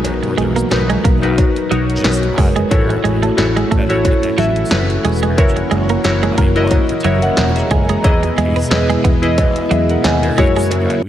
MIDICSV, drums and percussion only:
0, 0, Header, 1, 2, 480
1, 0, Start_track
1, 0, Key_signature, 5, "major"
1, 0, Tempo, 666667
1, 33, Time_signature, 4, 2, 24, 8
1, 7939, End_track
2, 0, Start_track
2, 0, Title_t, "Drums"
2, 32, Note_on_c, 9, 56, 66
2, 34, Note_on_c, 9, 42, 98
2, 104, Note_off_c, 9, 56, 0
2, 106, Note_off_c, 9, 42, 0
2, 168, Note_on_c, 9, 42, 44
2, 240, Note_off_c, 9, 42, 0
2, 275, Note_on_c, 9, 42, 59
2, 347, Note_off_c, 9, 42, 0
2, 405, Note_on_c, 9, 42, 46
2, 477, Note_off_c, 9, 42, 0
2, 513, Note_on_c, 9, 42, 82
2, 513, Note_on_c, 9, 56, 69
2, 515, Note_on_c, 9, 38, 106
2, 585, Note_off_c, 9, 42, 0
2, 585, Note_off_c, 9, 56, 0
2, 587, Note_off_c, 9, 38, 0
2, 646, Note_on_c, 9, 42, 54
2, 718, Note_off_c, 9, 42, 0
2, 754, Note_on_c, 9, 36, 93
2, 755, Note_on_c, 9, 42, 79
2, 826, Note_off_c, 9, 36, 0
2, 827, Note_off_c, 9, 42, 0
2, 887, Note_on_c, 9, 42, 49
2, 959, Note_off_c, 9, 42, 0
2, 993, Note_on_c, 9, 56, 69
2, 994, Note_on_c, 9, 42, 81
2, 995, Note_on_c, 9, 36, 76
2, 1065, Note_off_c, 9, 56, 0
2, 1066, Note_off_c, 9, 42, 0
2, 1067, Note_off_c, 9, 36, 0
2, 1126, Note_on_c, 9, 42, 51
2, 1198, Note_off_c, 9, 42, 0
2, 1235, Note_on_c, 9, 42, 77
2, 1307, Note_off_c, 9, 42, 0
2, 1365, Note_on_c, 9, 42, 42
2, 1437, Note_off_c, 9, 42, 0
2, 1471, Note_on_c, 9, 38, 111
2, 1471, Note_on_c, 9, 56, 65
2, 1473, Note_on_c, 9, 42, 83
2, 1543, Note_off_c, 9, 38, 0
2, 1543, Note_off_c, 9, 56, 0
2, 1545, Note_off_c, 9, 42, 0
2, 1606, Note_on_c, 9, 42, 50
2, 1678, Note_off_c, 9, 42, 0
2, 1713, Note_on_c, 9, 36, 84
2, 1713, Note_on_c, 9, 46, 69
2, 1785, Note_off_c, 9, 36, 0
2, 1785, Note_off_c, 9, 46, 0
2, 1846, Note_on_c, 9, 42, 54
2, 1918, Note_off_c, 9, 42, 0
2, 1952, Note_on_c, 9, 56, 64
2, 1954, Note_on_c, 9, 36, 108
2, 1954, Note_on_c, 9, 42, 102
2, 2024, Note_off_c, 9, 56, 0
2, 2026, Note_off_c, 9, 36, 0
2, 2026, Note_off_c, 9, 42, 0
2, 2090, Note_on_c, 9, 42, 45
2, 2162, Note_off_c, 9, 42, 0
2, 2197, Note_on_c, 9, 42, 57
2, 2269, Note_off_c, 9, 42, 0
2, 2326, Note_on_c, 9, 42, 46
2, 2398, Note_off_c, 9, 42, 0
2, 2433, Note_on_c, 9, 42, 84
2, 2435, Note_on_c, 9, 38, 101
2, 2436, Note_on_c, 9, 56, 67
2, 2505, Note_off_c, 9, 42, 0
2, 2507, Note_off_c, 9, 38, 0
2, 2508, Note_off_c, 9, 56, 0
2, 2569, Note_on_c, 9, 42, 50
2, 2641, Note_off_c, 9, 42, 0
2, 2675, Note_on_c, 9, 36, 88
2, 2677, Note_on_c, 9, 42, 75
2, 2747, Note_off_c, 9, 36, 0
2, 2749, Note_off_c, 9, 42, 0
2, 2807, Note_on_c, 9, 42, 49
2, 2879, Note_off_c, 9, 42, 0
2, 2914, Note_on_c, 9, 56, 66
2, 2916, Note_on_c, 9, 36, 77
2, 2916, Note_on_c, 9, 42, 86
2, 2986, Note_off_c, 9, 56, 0
2, 2988, Note_off_c, 9, 36, 0
2, 2988, Note_off_c, 9, 42, 0
2, 3047, Note_on_c, 9, 42, 54
2, 3119, Note_off_c, 9, 42, 0
2, 3154, Note_on_c, 9, 42, 77
2, 3226, Note_off_c, 9, 42, 0
2, 3284, Note_on_c, 9, 42, 42
2, 3356, Note_off_c, 9, 42, 0
2, 3391, Note_on_c, 9, 38, 117
2, 3392, Note_on_c, 9, 56, 59
2, 3394, Note_on_c, 9, 42, 89
2, 3463, Note_off_c, 9, 38, 0
2, 3464, Note_off_c, 9, 56, 0
2, 3466, Note_off_c, 9, 42, 0
2, 3527, Note_on_c, 9, 42, 52
2, 3599, Note_off_c, 9, 42, 0
2, 3634, Note_on_c, 9, 42, 67
2, 3706, Note_off_c, 9, 42, 0
2, 3764, Note_on_c, 9, 42, 56
2, 3836, Note_off_c, 9, 42, 0
2, 3873, Note_on_c, 9, 56, 66
2, 3874, Note_on_c, 9, 36, 111
2, 3874, Note_on_c, 9, 42, 104
2, 3945, Note_off_c, 9, 56, 0
2, 3946, Note_off_c, 9, 36, 0
2, 3946, Note_off_c, 9, 42, 0
2, 4007, Note_on_c, 9, 42, 45
2, 4079, Note_off_c, 9, 42, 0
2, 4114, Note_on_c, 9, 42, 57
2, 4186, Note_off_c, 9, 42, 0
2, 4243, Note_on_c, 9, 42, 49
2, 4315, Note_off_c, 9, 42, 0
2, 4351, Note_on_c, 9, 42, 88
2, 4353, Note_on_c, 9, 38, 107
2, 4355, Note_on_c, 9, 56, 70
2, 4423, Note_off_c, 9, 42, 0
2, 4425, Note_off_c, 9, 38, 0
2, 4427, Note_off_c, 9, 56, 0
2, 4486, Note_on_c, 9, 42, 49
2, 4558, Note_off_c, 9, 42, 0
2, 4591, Note_on_c, 9, 42, 80
2, 4592, Note_on_c, 9, 36, 92
2, 4663, Note_off_c, 9, 42, 0
2, 4664, Note_off_c, 9, 36, 0
2, 4722, Note_on_c, 9, 42, 49
2, 4794, Note_off_c, 9, 42, 0
2, 4829, Note_on_c, 9, 42, 83
2, 4832, Note_on_c, 9, 36, 78
2, 4833, Note_on_c, 9, 56, 67
2, 4901, Note_off_c, 9, 42, 0
2, 4904, Note_off_c, 9, 36, 0
2, 4905, Note_off_c, 9, 56, 0
2, 4962, Note_on_c, 9, 42, 54
2, 5034, Note_off_c, 9, 42, 0
2, 5071, Note_on_c, 9, 42, 73
2, 5143, Note_off_c, 9, 42, 0
2, 5200, Note_on_c, 9, 42, 45
2, 5272, Note_off_c, 9, 42, 0
2, 5307, Note_on_c, 9, 38, 115
2, 5309, Note_on_c, 9, 42, 85
2, 5311, Note_on_c, 9, 56, 66
2, 5379, Note_off_c, 9, 38, 0
2, 5381, Note_off_c, 9, 42, 0
2, 5383, Note_off_c, 9, 56, 0
2, 5442, Note_on_c, 9, 42, 51
2, 5514, Note_off_c, 9, 42, 0
2, 5549, Note_on_c, 9, 42, 69
2, 5551, Note_on_c, 9, 36, 88
2, 5621, Note_off_c, 9, 42, 0
2, 5623, Note_off_c, 9, 36, 0
2, 5682, Note_on_c, 9, 42, 54
2, 5754, Note_off_c, 9, 42, 0
2, 5791, Note_on_c, 9, 42, 103
2, 5791, Note_on_c, 9, 56, 66
2, 5792, Note_on_c, 9, 36, 113
2, 5863, Note_off_c, 9, 42, 0
2, 5863, Note_off_c, 9, 56, 0
2, 5864, Note_off_c, 9, 36, 0
2, 5927, Note_on_c, 9, 42, 47
2, 5999, Note_off_c, 9, 42, 0
2, 6035, Note_on_c, 9, 42, 59
2, 6107, Note_off_c, 9, 42, 0
2, 6164, Note_on_c, 9, 42, 50
2, 6236, Note_off_c, 9, 42, 0
2, 6272, Note_on_c, 9, 42, 86
2, 6273, Note_on_c, 9, 56, 71
2, 6274, Note_on_c, 9, 38, 106
2, 6344, Note_off_c, 9, 42, 0
2, 6345, Note_off_c, 9, 56, 0
2, 6346, Note_off_c, 9, 38, 0
2, 6407, Note_on_c, 9, 42, 52
2, 6479, Note_off_c, 9, 42, 0
2, 6513, Note_on_c, 9, 36, 93
2, 6514, Note_on_c, 9, 42, 80
2, 6585, Note_off_c, 9, 36, 0
2, 6586, Note_off_c, 9, 42, 0
2, 6644, Note_on_c, 9, 42, 50
2, 6716, Note_off_c, 9, 42, 0
2, 6752, Note_on_c, 9, 42, 88
2, 6752, Note_on_c, 9, 56, 70
2, 6753, Note_on_c, 9, 36, 76
2, 6824, Note_off_c, 9, 42, 0
2, 6824, Note_off_c, 9, 56, 0
2, 6825, Note_off_c, 9, 36, 0
2, 6882, Note_on_c, 9, 42, 56
2, 6954, Note_off_c, 9, 42, 0
2, 6992, Note_on_c, 9, 42, 74
2, 7064, Note_off_c, 9, 42, 0
2, 7124, Note_on_c, 9, 42, 43
2, 7196, Note_off_c, 9, 42, 0
2, 7230, Note_on_c, 9, 38, 117
2, 7230, Note_on_c, 9, 56, 65
2, 7233, Note_on_c, 9, 42, 91
2, 7302, Note_off_c, 9, 38, 0
2, 7302, Note_off_c, 9, 56, 0
2, 7305, Note_off_c, 9, 42, 0
2, 7367, Note_on_c, 9, 42, 53
2, 7439, Note_off_c, 9, 42, 0
2, 7473, Note_on_c, 9, 36, 101
2, 7474, Note_on_c, 9, 42, 66
2, 7545, Note_off_c, 9, 36, 0
2, 7546, Note_off_c, 9, 42, 0
2, 7606, Note_on_c, 9, 42, 55
2, 7678, Note_off_c, 9, 42, 0
2, 7710, Note_on_c, 9, 56, 66
2, 7715, Note_on_c, 9, 42, 106
2, 7782, Note_off_c, 9, 56, 0
2, 7787, Note_off_c, 9, 42, 0
2, 7849, Note_on_c, 9, 42, 48
2, 7921, Note_off_c, 9, 42, 0
2, 7939, End_track
0, 0, End_of_file